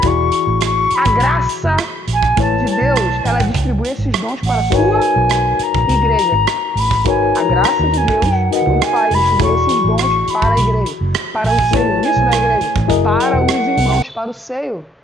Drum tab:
HH |x-x-x-xxx-x-x-x-|x-x-x-xxx-x-xxo-|x-x-x-x-x-x-x-o-|x-x-x-x-x-x-xxo-|
SD |----r-------r--r|----r-------r---|----r-------r--r|----r-------r--r|
BD |o------o-------o|o------oo-------|o------o-------o|o------oo-------|

HH |x-x-x-x-x-x-x-o-|x-x-x-x-x-x-x-o-|
SD |----r-------r---|----r-------r--r|
BD |o------o-------o|o------oo-------|